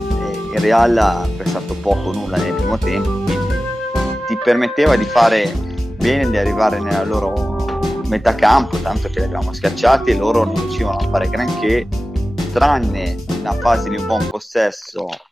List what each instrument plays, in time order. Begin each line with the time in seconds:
Already playing: tonewheel organ G4
0.10 upright bass D2, tine electric piano F3 A3 D4 F4 A4, kick, hi-hat pedal, ride
0.34 ride
0.44 upright bass D2
0.55 tine electric piano F3 A3 D4 F4 A4, snare, ride
0.78 upright bass C2, ride
0.90 upright bass B1
1.00 upright bass A1, tine electric piano F3 A3 D4 F4 A4, kick, ride
1.24 upright bass D3, kick, ride
1.45 tine electric piano F3 A3 D4 E4 A4, snare, ride
1.51 tine electric piano F4
1.58 snare
1.68 upright bass D2, snare, ride
1.90 upright bass G1, tine electric piano G3 C4 E4 G4 C5, kick, ride
2.14 ride
2.26 upright bass G1
2.36 tine electric piano G3 C4 E4 G4 D5, tonewheel organ A4, snare, ride
2.59 upright bass F1, tonewheel organ B4, kick, snare, ride
2.71 upright bass E1
2.81 upright bass G1, tine electric piano G3 B3 D4 G4 B4, tonewheel organ A4, kick, ride
3.04 upright bass G2, tonewheel organ G4, kick, ride
3.26 upright bass G1, tine electric piano G3 B3 D4 G4 B4, tonewheel organ B4, snare, ride
3.40 snare
3.50 upright bass B1, tonewheel organ C5, kick, snare, ride
3.94 upright bass C2, tine electric piano G3 C4 E4 G4 C5, kick, snare, crash
4.41 tonewheel organ D5
4.65 tonewheel organ C5
4.85 upright bass C2, tine electric piano G3 C4 E4 G4, kick, snare, crash
4.92 tine electric piano C5
5.21 snare
5.44 snare
5.54 upright bass F1, tine electric piano A3 C4 F4 G#4, kick, closed hi-hat
5.61 tine electric piano A4
5.78 kick, closed hi-hat
5.89 upright bass F1
5.99 upright bass G1, tine electric piano A3 C4 F4 G4, snare, closed hi-hat
6.06 tine electric piano A4
6.23 upright bass F1, tonewheel organ B4, kick, closed hi-hat
6.35 tonewheel organ A4
6.45 upright bass C2, tine electric piano A3 C4 F4 A4, tonewheel organ F4, kick, closed hi-hat
6.69 upright bass F2, closed hi-hat
6.79 tonewheel organ G4
6.90 upright bass F1, tine electric piano A3 C4 F4 G#4, tonewheel organ A4, snare, closed hi-hat
6.97 tine electric piano A4
7.03 tonewheel organ A4, snare
7.14 upright bass D#1, tonewheel organ G4, kick, snare, closed hi-hat
7.35 upright bass E1, tine electric piano G3 C4 E4 G4, kick, closed hi-hat
7.59 kick, closed hi-hat
7.71 upright bass E1
7.81 tine electric piano G3 C4 E4 G4, snare, closed hi-hat
8.04 upright bass B1, kick, closed hi-hat
8.15 upright bass A1
8.27 upright bass G1, tine electric piano G3 C4 D4 A4, kick, closed hi-hat
8.33 tine electric piano E4
8.50 upright bass E2, tine electric piano A4, kick, closed hi-hat
8.72 upright bass E1, tine electric piano A4 C5, snare, closed hi-hat
8.85 closed hi-hat
8.96 upright bass F1, tine electric piano E4 G4, kick, closed hi-hat
9.17 upright bass F#1, tine electric piano A3 C4 D4 F#4, kick, closed hi-hat
9.42 kick, closed hi-hat
9.53 upright bass F#1, closed hi-hat
9.63 tine electric piano A3 C4 D4 F#4, snare, closed hi-hat
9.86 upright bass B1, tonewheel organ G4, kick, snare, closed hi-hat
9.99 upright bass A1, tonewheel organ F#4
10.09 upright bass A1, tine electric piano A3 C4 D4 F#4, tonewheel organ D4, kick, closed hi-hat
10.34 upright bass F#2, closed hi-hat
10.46 tonewheel organ E4
10.55 upright bass F#1, tine electric piano A3 C4 D4 F#4, tonewheel organ F#4, snare, closed hi-hat
10.67 snare, closed hi-hat
10.78 upright bass F#1, tonewheel organ F4, kick, closed hi-hat
11.01 upright bass G1, tine electric piano G3 B3 D4 G4, kick, closed hi-hat
11.24 kick, closed hi-hat
11.36 upright bass G1, closed hi-hat
11.46 tine electric piano G3 B3 D4 G4, snare, closed hi-hat
11.69 upright bass A1, kick, closed hi-hat
11.82 upright bass G1
11.92 upright bass D2, tine electric piano G3 A#3 D4 F4, kick, closed hi-hat
11.98 tine electric piano B3
12.15 upright bass G2, tine electric piano E4 G4, kick, closed hi-hat
12.38 upright bass G1, tine electric piano F4 A4, snare, closed hi-hat
12.49 closed hi-hat
12.60 upright bass E1, tine electric piano B4 D5, kick, snare, closed hi-hat
12.82 upright bass F1, tine electric piano A3 C4 F4 G#4, kick, closed hi-hat
12.89 tine electric piano A4
13.06 kick, closed hi-hat
13.18 upright bass F1, closed hi-hat
13.27 tine electric piano A3 C4 F4 A4, snare, closed hi-hat
13.51 upright bass G1, tonewheel organ D5, kick, closed hi-hat
13.62 upright bass F1, tonewheel organ B4 C5
13.74 upright bass C2, tine electric piano A3 C4 F4 B4, tonewheel organ A4, kick, closed hi-hat
13.97 upright bass F2, closed hi-hat
14.10 tonewheel organ B4
14.18 upright bass F1, tine electric piano A3 C4 F4 G4, tonewheel organ C5, snare, closed hi-hat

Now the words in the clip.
eh, il Real ha prestato poco o nulla nel primo tempo, quindi ti permetteva di fare bene, di arrivare nella loro metà campo, tanto che li abbiamo schiacciati e loro non riuscivano a fare granché, tranne una fase di un buon possesso